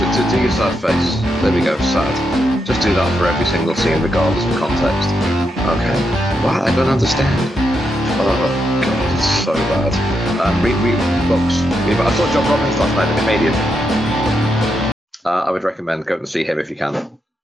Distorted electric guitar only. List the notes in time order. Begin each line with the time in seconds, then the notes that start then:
0.00 A2 E3 A3
0.32 G2 D3 G3
0.52 D2 A2 D3
0.70 muted distorted electric guitar stroke
0.88 F2 C3 F3
1.07 D2 A2
1.22 D2 A2 D3
1.40 F2 C3 F3
1.61 muted distorted electric guitar stroke
1.79 C3 G3 C4
1.98 D2 A2 D3
2.33 C3 G3 C4
2.51 muted distorted electric guitar stroke
2.68 D2 A2 D3
2.86 F2 C3 F3
3.22 D3 A3 D4
3.41 G2 D3 G3
3.59 muted distorted electric guitar stroke
3.77 A#2 F3 A#3
3.96 G2 D3
4.13 G2 D3 G3
4.32 A#2 F3 A#3
4.49 muted distorted electric guitar stroke
4.69 F2 C3 F3
4.86 G2 D3 G3
5.23 F3 C4 F4
5.41 muted distorted electric guitar stroke
5.57 G2 D3 G3
5.76 A#2 F3 A#3
6.13 G3 D4 G4
6.31 D2 A2 D3
6.50 muted distorted electric guitar stroke
6.67 F2 C3 F3
6.86 D2 A2
7.04 D2 A2 D3
7.20 F2 C3 F3
7.37 muted distorted electric guitar stroke
7.57 C3 G3 C4
7.75 D2 A2 D3
8.10 C3 G3 C4
8.29 C3 G3 C4
8.83 D2 A2 D3
9.00 F2 C3 F3
9.19 G2 D3 G3
9.37 muted distorted electric guitar stroke
9.56 A#2 F3 A#3
9.75 G2 D3
9.92 G2 D3 G3
10.11 A#2 F3 A#3
10.28 muted distorted electric guitar stroke
10.45 F2 C3 F3
10.65 G2 D3 G3
11.00 F3 C4 F4
11.18 F2 C3 F3
11.72 G2 D3 G3
11.90 A#2 F3 A#3
12.10 D2 A2 D3
12.27 D2 A2 D3
12.44 D2 A2 D3
12.62 D2 A2 D3
12.81 D2 A2 D3
12.99 D2 A2 D3
13.18 D2 A2 D3
13.34 D2 A2 D3
13.53 D2 A2 D3
13.72 D2 A2 D3
13.92 D2 A2 D3
14.09 D2 A2 D3
14.28 D2 A2 D3
14.45 D2 A2 D3
14.61 D2 A2 D3
14.78 D2 A2 D3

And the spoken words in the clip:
Do, do your sad face. There we go. Sad. Just do that for every single scene, regardless of context. Okay. What? I don't understand. Oh God, it's so bad. Um, read, read books. Read, I saw John Robins last night, the comedian. Uh, I would recommend going to see him if you can.